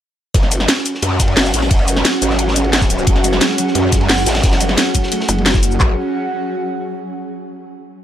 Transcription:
0.34 F#1 F#3 C#4 G#4, kick, closed hi-hat, ride
0.43 snare
0.50 F#4, closed hi-hat, ride, shaker
0.60 snare
0.68 snare, closed hi-hat, ride
0.77 snare
0.86 closed hi-hat, ride, shaker
0.94 snare
1.02 F#2 F#5, closed hi-hat, ride
1.19 kick, snare, closed hi-hat, ride, shaker
1.28 ride
1.36 F#1, snare, closed hi-hat, open hi-hat
1.45 snare, shaker
1.54 A1, closed hi-hat, ride, shaker
1.62 snare
1.70 F#1, kick, closed hi-hat, ride
1.79 ride
1.88 closed hi-hat, ride, shaker
1.96 snare
2.05 snare, closed hi-hat, ride
2.22 G#1, closed hi-hat, ride, shaker
2.30 snare
2.39 closed hi-hat, ride
2.48 snare
2.56 closed hi-hat, ride, shaker
2.64 ride
2.73 snare, closed hi-hat, ride
2.82 kick, snare, shaker
2.90 closed hi-hat, ride, shaker
2.99 shaker
3.07 F#1 F#3, kick, closed hi-hat, ride
3.16 snare
3.24 F#3, closed hi-hat, ride, shaker
3.33 snare
3.41 G#3, snare, closed hi-hat, ride
3.49 snare
3.58 F#3, closed hi-hat, ride, shaker
3.67 snare
3.75 F#2 F#4, closed hi-hat, ride
3.92 G#3, kick, snare, closed hi-hat, ride, shaker
4.01 ride
4.09 F#1 F#4, snare, closed hi-hat, open hi-hat
4.18 snare, shaker
4.26 A1, snare, closed hi-hat, ride, shaker
4.35 snare, ride
4.43 F#1 C#4, kick, snare, closed hi-hat, ride
4.52 snare, ride
4.61 F#3, closed hi-hat, ride, shaker
4.69 snare
4.78 C#4, snare, closed hi-hat, ride
4.95 F#3, kick, closed hi-hat, ride, shaker
5.03 snare
5.12 A3, closed hi-hat, ride
5.20 snare
5.28 F#1 G#3, closed hi-hat, ride, shaker
5.38 ride
5.46 F#3, snare, closed hi-hat, ride
5.54 kick, snare, shaker
5.63 closed hi-hat, shaker
5.71 shaker
5.80 F#1 F#3 C#4, kick, clap
5.85 F#4
5.90 F#5

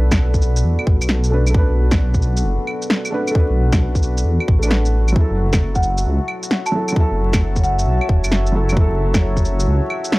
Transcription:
Already playing: B1 A3 B3 D4 F#4 A4 B4 D5
0.12 kick, snare, claves, shaker
0.34 kick, shaker
0.42 shaker
0.56 shaker
0.64 E2
0.79 claves
0.87 A1, kick
1.01 B1, claves, shaker
1.09 snare
1.24 shaker
1.30 A3 D4 B4
1.47 A3, claves, shaker
1.54 D4 B4, kick
1.70 B1
1.91 kick, snare, claves, shaker
2.14 kick, shaker
2.22 shaker
2.37 shaker
2.45 F#1
2.67 claves
2.82 shaker
2.90 snare
3.05 claves, shaker
3.10 A3 D4 B4
3.27 A3, claves, shaker
3.35 D4, kick
3.39 B4
3.50 B1
3.73 kick, snare, claves, shaker
3.95 kick, shaker
4.03 shaker
4.18 shaker
4.25 E2
4.40 claves
4.48 A1, kick
4.59 A3, claves, shaker
4.63 D4 B4
4.71 snare
4.85 shaker
5.08 claves, shaker
5.12 F#3 E4, kick
5.20 A4
5.30 F#1
5.53 E5, kick, snare, claves, shaker
5.64 C#5
5.75 F#5, kick, shaker
5.83 shaker
5.98 shaker
6.06 C#2
6.28 claves
6.43 shaker
6.51 snare
6.66 A5, claves, shaker
6.72 F#3 E4 A4
6.88 claves, shaker
6.92 F#3 A5, kick
6.97 E4 A4
7.11 F#1
7.33 kick, snare, claves, shaker
7.56 kick, shaker
7.64 F#5, shaker
7.79 shaker
7.87 B1
8.01 claves
8.09 E1, kick
8.24 F#1, claves, shaker
8.32 snare
8.46 shaker
8.52 F#3 E4 A4
8.69 F#3, claves, shaker
8.77 E4, kick
8.81 A4
8.92 F#1
9.14 kick, snare, claves, shaker
9.37 kick, shaker
9.45 shaker
9.60 shaker
9.68 C#2 B5
9.90 claves
10.05 shaker
10.12 snare

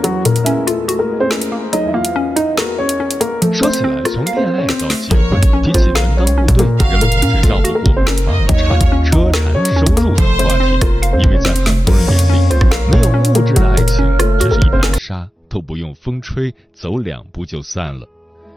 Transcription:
0.03 F#3 F#4, closed hi-hat
0.25 A#2 A#3 A#4, closed hi-hat
0.36 closed hi-hat
0.46 C#4, closed hi-hat
0.67 A3 F4 A4, closed hi-hat
0.88 F#4, closed hi-hat
0.99 A#3 A#4
1.20 C4 C5
1.30 A#3 C#4, snare
1.42 closed hi-hat
1.52 A#3
1.73 F#3 D#4 D#5, closed hi-hat
1.94 A#3 F4 F5
2.05 closed hi-hat
2.16 C#4
2.36 D#4 D#5, closed hi-hat
2.57 A#3 F#4 A#4, snare
2.78 C#4 C#5
2.89 closed hi-hat
3.00 C#4
3.11 closed hi-hat
3.21 A#3 A#4, closed hi-hat
3.42 F3 A3 A4, closed hi-hat
3.63 A3 C4 C5, closed hi-hat
3.73 closed hi-hat
3.84 C4
4.05 A#3 F4 A#4, cross-stick, closed hi-hat
4.26 F5, closed hi-hat
4.37 C4 C5
4.58 C#4 C#5
4.69 C4 C5, snare
4.80 closed hi-hat
4.90 A3, snare, open hi-hat
5.11 A#1 F3 A#3 A#4 C#5, kick, closed hi-hat
5.32 F2 A#3 C#4 C#5
5.43 A#1, kick, closed hi-hat
5.53 C#4
5.64 F3
5.74 A#1 C4 F4 C5, kick, closed hi-hat
5.95 A#3 A#4 F5, snare
6.17 C#4 C#5
6.27 C2, closed hi-hat
6.38 A#1 C#4
6.48 A#2, kick, closed hi-hat
6.59 A#3 A#4, closed hi-hat
6.80 F#1 F#3 F#4 F5, kick, closed hi-hat
7.01 A#2 A#3 A#4, closed hi-hat
7.12 closed hi-hat
7.22 A#2 C#4, closed hi-hat
7.33 F#1
7.43 F#1 A3 F4 A4, kick, closed hi-hat
7.64 F#4, closed hi-hat
7.75 A#3 A#4
7.86 F#1, kick
7.97 C4 C5
8.06 A#3 C#4 A#4, snare
8.18 closed hi-hat
8.28 F#2 A#3 D#5
8.39 F#1
8.49 D#2 F#3 D#4 C#5 D#5, kick, closed hi-hat
8.70 D#2 A#3 F4 F5
8.81 D#2, kick, closed hi-hat
8.92 C#4
9.12 D#2 D#4 D#5, kick, closed hi-hat
9.34 A#3 F#4 A#4, snare
9.55 F#3 C#4 C#5
9.65 closed hi-hat
9.71 D#2
9.76 C#4
9.86 D#2, kick, closed hi-hat
9.97 A#3 A#4, closed hi-hat
10.08 F#2
10.18 F1 F3 A3 A4 C5, kick, closed hi-hat
10.39 A3 C4 C5, closed hi-hat
10.50 closed hi-hat
10.60 C4
10.81 F1 A#3 F4 A#4, kick, cross-stick, closed hi-hat
11.02 F5, closed hi-hat
11.13 F2 C4 C5
11.24 F1, kick
11.34 C#4 C#5
11.45 C4 C5, snare
11.56 closed hi-hat
11.66 A3, snare, open hi-hat
11.87 A#1 F3 A#3 A#4 C#5 F5 C#6, kick, closed hi-hat, crash
12.08 F2 A#3 C#4 C#5
12.19 closed hi-hat
12.29 C#4
12.50 C#2 C4 F4 C5, closed hi-hat
12.61 A#1, kick, cross-stick
12.71 A#3 A#4 F5, snare
12.82 C2
12.93 A#2 C#4 C#5, kick
13.03 closed hi-hat
13.14 C#4
13.25 closed hi-hat
13.35 A#3 A#4, closed hi-hat
13.56 F#1 F#3 F#4 F5 F6, closed hi-hat
13.77 A#2 A#3 A#4, closed hi-hat
13.88 closed hi-hat
13.99 C#4
14.19 A3 F4 A4, cross-stick, closed hi-hat
14.40 A#2 F#4, closed hi-hat
14.51 F#1 A#3 A#4
14.62 F#1, kick
14.73 C4 C5
14.83 A#3 C#4 A#4, snare
14.93 cross-stick, closed hi-hat

